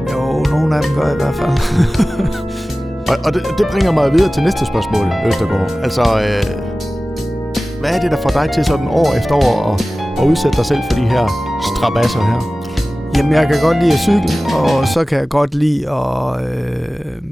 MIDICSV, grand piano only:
0, 0, Header, 1, 2, 480
1, 0, Start_track
1, 0, Tempo, 747198
1, 1247, Time_signature, 6, 3, 24, 8
1, 9600, End_track
2, 0, Start_track
2, 0, Title_t, "Grand piano"
2, 0, Program_c, 0, 0
2, 0, Control_c, 0, 64, 127
2, 0, Note_on_c, 0, 48, 50
2, 0, Note_on_c, 0, 49, 46
2, 0, Note_on_c, 0, 56, 40
2, 0, Note_on_c, 0, 73, 68
2, 42, Note_on_c, 0, 72, 72
2, 236, Note_off_c, 0, 72, 0
2, 246, Note_on_c, 0, 72, 49
2, 288, Note_off_c, 0, 72, 0
2, 288, Note_on_c, 0, 70, 69
2, 498, Note_off_c, 0, 49, 0
2, 501, Note_off_c, 0, 56, 0
2, 502, Note_off_c, 0, 48, 0
2, 511, Note_off_c, 0, 70, 0
2, 519, Note_on_c, 0, 72, 74
2, 634, Note_off_c, 0, 72, 0
2, 646, Note_on_c, 0, 70, 66
2, 758, Note_off_c, 0, 70, 0
2, 765, Note_on_c, 0, 68, 69
2, 877, Note_off_c, 0, 68, 0
2, 888, Note_on_c, 0, 65, 87
2, 1246, Note_on_c, 0, 53, 46
2, 1248, Note_on_c, 0, 57, 45
2, 1249, Note_on_c, 0, 59, 42
2, 1252, Note_on_c, 0, 64, 51
2, 1254, Control_c, 0, 64, 0
2, 1260, Note_off_c, 0, 73, 0
2, 1372, Control_c, 0, 64, 127
2, 1566, Note_off_c, 0, 53, 0
2, 1567, Note_off_c, 0, 57, 0
2, 1568, Note_off_c, 0, 59, 0
2, 1569, Note_off_c, 0, 64, 0
2, 2063, Note_off_c, 0, 65, 0
2, 2212, Note_on_c, 0, 72, 74
2, 2331, Note_on_c, 0, 74, 75
2, 2334, Note_off_c, 0, 72, 0
2, 2450, Note_on_c, 0, 76, 81
2, 2453, Note_off_c, 0, 74, 0
2, 2673, Note_off_c, 0, 76, 0
2, 2686, Note_on_c, 0, 58, 46
2, 2688, Note_on_c, 0, 61, 43
2, 2691, Note_on_c, 0, 64, 52
2, 2694, Note_on_c, 0, 80, 86
2, 2698, Control_c, 0, 64, 0
2, 2811, Note_on_c, 0, 79, 85
2, 2815, Note_off_c, 0, 80, 0
2, 2815, Control_c, 0, 64, 127
2, 2926, Note_on_c, 0, 80, 88
2, 2934, Note_off_c, 0, 79, 0
2, 3039, Note_off_c, 0, 80, 0
2, 3046, Note_on_c, 0, 82, 78
2, 3078, Note_off_c, 0, 82, 0
2, 3167, Note_on_c, 0, 79, 82
2, 3283, Note_on_c, 0, 76, 84
2, 3292, Note_off_c, 0, 79, 0
2, 3407, Note_on_c, 0, 72, 81
2, 3410, Note_off_c, 0, 76, 0
2, 3520, Note_off_c, 0, 72, 0
2, 3529, Note_on_c, 0, 70, 72
2, 3983, Note_off_c, 0, 70, 0
2, 4102, Note_off_c, 0, 58, 0
2, 4103, Note_off_c, 0, 61, 0
2, 4105, Note_off_c, 0, 64, 0
2, 4116, Note_on_c, 0, 55, 48
2, 4119, Note_on_c, 0, 56, 40
2, 4121, Note_on_c, 0, 58, 42
2, 4125, Note_on_c, 0, 63, 54
2, 4137, Control_c, 0, 64, 0
2, 4241, Control_c, 0, 64, 127
2, 4441, Note_off_c, 0, 55, 0
2, 4443, Note_off_c, 0, 56, 0
2, 4444, Note_off_c, 0, 58, 0
2, 4446, Note_off_c, 0, 63, 0
2, 5091, Note_on_c, 0, 77, 71
2, 5202, Note_off_c, 0, 77, 0
2, 5216, Note_on_c, 0, 73, 69
2, 5324, Note_off_c, 0, 73, 0
2, 5331, Note_on_c, 0, 75, 65
2, 5442, Note_off_c, 0, 75, 0
2, 5449, Note_on_c, 0, 77, 74
2, 5561, Note_off_c, 0, 77, 0
2, 5565, Note_on_c, 0, 54, 51
2, 5569, Note_on_c, 0, 60, 45
2, 5572, Note_on_c, 0, 64, 52
2, 5574, Note_on_c, 0, 78, 80
2, 5578, Control_c, 0, 64, 0
2, 5696, Control_c, 0, 64, 127
2, 5795, Note_off_c, 0, 78, 0
2, 5816, Note_on_c, 0, 76, 76
2, 5924, Note_off_c, 0, 76, 0
2, 5940, Note_on_c, 0, 74, 65
2, 6058, Note_off_c, 0, 74, 0
2, 6060, Note_on_c, 0, 81, 82
2, 6415, Note_on_c, 0, 80, 73
2, 6425, Note_off_c, 0, 81, 0
2, 6519, Note_off_c, 0, 54, 0
2, 6521, Note_off_c, 0, 60, 0
2, 6523, Note_off_c, 0, 64, 0
2, 6529, Note_on_c, 0, 54, 45
2, 6530, Note_on_c, 0, 60, 41
2, 6533, Note_on_c, 0, 64, 49
2, 6534, Note_on_c, 0, 78, 80
2, 6535, Note_off_c, 0, 80, 0
2, 6643, Note_off_c, 0, 78, 0
2, 6652, Note_on_c, 0, 81, 86
2, 6745, Note_off_c, 0, 54, 0
2, 6745, Note_off_c, 0, 60, 0
2, 6747, Note_off_c, 0, 64, 0
2, 6762, Note_off_c, 0, 81, 0
2, 6773, Note_on_c, 0, 80, 79
2, 6894, Note_off_c, 0, 80, 0
2, 6896, Note_on_c, 0, 79, 88
2, 7002, Note_on_c, 0, 53, 49
2, 7008, Note_on_c, 0, 58, 44
2, 7012, Note_on_c, 0, 61, 56
2, 7017, Control_c, 0, 64, 0
2, 7130, Note_on_c, 0, 82, 88
2, 7132, Control_c, 0, 64, 127
2, 7139, Note_off_c, 0, 79, 0
2, 7241, Note_off_c, 0, 82, 0
2, 7243, Note_on_c, 0, 84, 95
2, 7324, Note_off_c, 0, 53, 0
2, 7327, Note_off_c, 0, 58, 0
2, 7329, Note_off_c, 0, 61, 0
2, 7357, Note_off_c, 0, 84, 0
2, 7362, Note_on_c, 0, 82, 83
2, 7449, Note_on_c, 0, 83, 66
2, 7458, Note_off_c, 0, 82, 0
2, 7479, Note_on_c, 0, 84, 89
2, 7484, Note_off_c, 0, 83, 0
2, 7601, Note_on_c, 0, 85, 92
2, 7607, Note_off_c, 0, 84, 0
2, 7724, Note_on_c, 0, 84, 89
2, 7728, Note_off_c, 0, 85, 0
2, 7840, Note_on_c, 0, 82, 90
2, 7849, Note_off_c, 0, 84, 0
2, 8298, Note_off_c, 0, 82, 0
2, 8439, Note_on_c, 0, 52, 50
2, 8444, Note_on_c, 0, 58, 45
2, 8445, Note_on_c, 0, 79, 88
2, 8448, Note_on_c, 0, 61, 52
2, 8455, Control_c, 0, 64, 0
2, 8552, Control_c, 0, 64, 127
2, 8566, Note_on_c, 0, 77, 80
2, 8570, Note_off_c, 0, 79, 0
2, 8689, Note_on_c, 0, 76, 79
2, 8690, Note_off_c, 0, 77, 0
2, 8807, Note_on_c, 0, 77, 81
2, 8812, Note_off_c, 0, 76, 0
2, 8928, Note_on_c, 0, 79, 84
2, 8931, Note_off_c, 0, 77, 0
2, 9039, Note_off_c, 0, 79, 0
2, 9046, Note_on_c, 0, 80, 80
2, 9137, Note_off_c, 0, 52, 0
2, 9140, Note_off_c, 0, 58, 0
2, 9142, Note_off_c, 0, 61, 0
2, 9270, Note_off_c, 0, 80, 0
2, 9283, Note_on_c, 0, 82, 81
2, 9396, Note_off_c, 0, 82, 0
2, 9406, Note_on_c, 0, 80, 84
2, 9524, Note_on_c, 0, 79, 90
2, 9530, Note_off_c, 0, 80, 0
2, 9600, Note_off_c, 0, 79, 0
2, 9600, End_track
0, 0, End_of_file